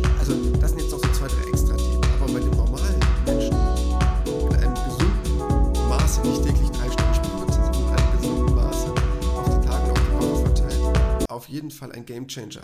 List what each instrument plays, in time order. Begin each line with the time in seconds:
Already playing: analog synth bass B1, synth stab B3 D4 E4 A4 C#5, ambient pad F#4 B4 E5 C#6
0.05 kick, clap, closed hi-hat, shaker
0.18 analog synth bass A1, shaker
0.29 synth stab B3 D4 E4 A4 B4, open hi-hat, shaker
0.43 analog synth bass B1, closed hi-hat, shaker
0.54 kick, closed hi-hat, shaker
0.69 shaker
0.79 analog synth bass F#1, open hi-hat, shaker
0.93 closed hi-hat, shaker
1.04 kick, clap, closed hi-hat, shaker
1.18 shaker
1.29 analog synth bass B1, open hi-hat, shaker
1.43 closed hi-hat, shaker
1.53 analog synth bass B1, synth stab B3 D4 E4 A4 C#5, kick, closed hi-hat, shaker
1.67 shaker
1.78 open hi-hat, shaker
1.92 closed hi-hat, shaker
2.03 kick, clap, closed hi-hat, shaker
2.17 analog synth bass A1, shaker
2.27 synth stab B3 D4 E4 A4 B4, open hi-hat, shaker
2.42 analog synth bass B1, closed hi-hat, shaker
2.53 kick, closed hi-hat, shaker
2.66 closed hi-hat, shaker
2.77 analog synth bass B1, open hi-hat, shaker
2.91 closed hi-hat, shaker
3.02 kick, clap, closed hi-hat, shaker
3.16 closed hi-hat, shaker
3.26 analog synth bass F#1, synth stab B3 D4 E4 A4 C#5, open hi-hat, shaker
3.40 closed hi-hat, shaker
3.51 analog synth bass B1, synth stab B3 D4 E4 A4 C#5, analog synth pad D4 E5 A5 C#6, muted trumpet F#4, kick, closed hi-hat, crash, shaker
3.65 shaker
3.76 open hi-hat, shaker
3.90 muted trumpet F#4, closed hi-hat, shaker
4.01 ambient pad A5, kick, clap, closed hi-hat, high conga, shaker
4.15 analog synth bass A1, shaker
4.25 synth stab B3 D4 E4 A4 B4, open hi-hat, shaker
4.40 analog synth bass B1, closed hi-hat, shaker
4.51 kick, closed hi-hat, shaker
4.64 muted trumpet F#4, high conga, shaker
4.76 analog synth bass F#1, open hi-hat, shaker
4.89 closed hi-hat, low conga, shaker
5.00 kick, clap, closed hi-hat, shaker
5.14 shaker
5.25 analog synth bass B1, open hi-hat, high conga, shaker
5.39 muted trumpet G#4, closed hi-hat, shaker
5.49 analog synth bass B1, synth stab B3 D4 E4 A4 C#5, kick, closed hi-hat, shaker
5.63 shaker
5.75 muted trumpet G#4, open hi-hat, shaker
5.88 closed hi-hat, shaker
5.99 kick, clap, closed hi-hat, high conga, shaker
6.14 analog synth bass A1, muted trumpet A4, shaker
6.23 synth stab B3 D4 E4 A4 B4, open hi-hat, low conga, shaker
6.38 analog synth bass B1, closed hi-hat, shaker
6.48 kick, closed hi-hat, shaker
6.63 high conga, shaker
6.74 analog synth bass F#1, open hi-hat, shaker
6.88 muted trumpet E4, closed hi-hat, shaker
6.98 kick, clap, closed hi-hat, low conga, shaker
7.13 analog synth bass B1, shaker
7.24 open hi-hat, high conga, shaker
7.38 closed hi-hat, shaker
7.47 analog synth bass B1, synth stab B3 D4 E4 A4 C#5, muted trumpet E4, kick, closed hi-hat, shaker
7.62 shaker
7.73 open hi-hat, shaker
7.87 muted trumpet E4, closed hi-hat, shaker
7.98 kick, clap, closed hi-hat, high conga, shaker
8.12 analog synth bass A1, shaker
8.22 synth stab B3 D4 E4 A4 B4, open hi-hat, shaker
8.36 analog synth bass B1, closed hi-hat, shaker
8.48 kick, closed hi-hat, shaker
8.61 muted trumpet E4, high conga, shaker
8.72 analog synth bass F#1, open hi-hat, shaker
8.86 closed hi-hat, low conga, shaker
8.97 kick, clap, closed hi-hat, shaker
9.11 shaker
9.22 analog synth bass B1, open hi-hat, high conga, shaker
9.36 muted trumpet F#4, closed hi-hat, shaker
9.46 analog synth bass B1, synth stab B3 D4 E4 A4 C#5, kick, closed hi-hat, shaker
9.61 shaker
9.71 muted trumpet F#4, open hi-hat, shaker
9.85 closed hi-hat, shaker
9.96 kick, clap, closed hi-hat, high conga, shaker
10.10 analog synth bass A1, muted trumpet D4, shaker
10.20 synth stab B3 D4 E4 A4 B4, open hi-hat, low conga, shaker
10.35 analog synth bass B1, closed hi-hat, shaker
10.46 kick, closed hi-hat, shaker
10.59 high conga, shaker
10.71 analog synth bass B1, open hi-hat, shaker
10.84 muted trumpet A3, closed hi-hat, shaker
10.95 kick, clap, closed hi-hat, low conga, shaker
11.10 shaker
11.20 analog synth bass F#1, synth stab B3 D4 E4 A4 C#5, open hi-hat, high conga, shaker